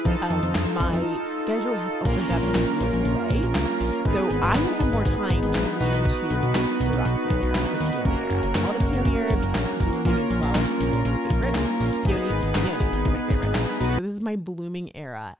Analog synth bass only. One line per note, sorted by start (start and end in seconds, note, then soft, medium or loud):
0.05 0.16 F2 loud
0.30 0.41 F2 loud
0.43 0.54 F2 medium
0.55 0.66 F2 loud
0.80 0.91 F2 loud
0.93 1.04 F2 medium
2.05 2.16 A#1 loud
2.30 2.41 A#1 loud
2.43 2.54 A#1 medium
2.55 2.66 A#1 loud
2.80 2.91 A#1 loud
2.93 3.04 A#1 loud
3.05 3.16 A#1 loud
3.30 3.41 A#1 loud
3.43 3.54 A#1 loud
3.56 3.66 C#2 loud
3.80 3.91 A#1 medium
4.05 4.16 G#1 loud
4.30 4.41 G#1 loud
4.43 4.54 G#1 loud
4.55 4.66 G#1 loud
4.80 4.91 G#1 medium
4.93 5.04 G#1 loud
5.06 5.16 G#1 loud
5.30 5.41 G#1 loud
5.43 5.54 G#1 loud
5.55 5.66 A#1 loud
5.80 6.13 B1 loud
6.30 6.41 B1 medium
6.43 6.54 B1 loud
6.55 6.66 B1 loud
6.80 6.91 B1 loud
6.93 7.04 B1 loud
7.05 7.16 B1 loud
7.30 7.41 B1 loud
7.43 7.54 B1 loud
7.55 7.66 B1 loud
7.80 7.91 D#2 medium
8.05 8.16 F#1 loud
8.30 8.41 F#1 loud
8.43 8.54 F#1 loud
8.55 8.66 F#1 loud
8.80 8.91 F#1 loud
8.93 9.04 F#1 medium
9.06 9.16 F#1 loud
9.30 9.41 F#1 medium
9.43 9.54 F#1 loud
9.55 9.66 A#1 medium
9.80 9.91 F#1 medium
10.05 10.16 A#1 loud
10.30 10.41 A#1 loud
10.43 10.54 A#1 medium
10.55 10.66 A#1 loud
10.80 10.91 A#1 loud
10.93 11.04 A#1 loud
11.05 11.16 A#1 loud
11.30 11.41 A#1 loud
11.43 11.54 A#1 loud
11.55 11.66 C#2 loud
11.80 11.91 A#1 medium
12.05 12.16 G#1 loud
12.30 12.41 G#1 loud
12.43 12.54 G#1 loud
12.55 12.66 G#1 loud
12.80 12.91 G#1 loud
12.93 13.04 G#1 medium
13.06 13.16 G#1 loud
13.30 13.41 G#1 loud
13.43 13.54 G#1 loud
13.55 13.66 A#1 loud
13.80 13.99 B1 loud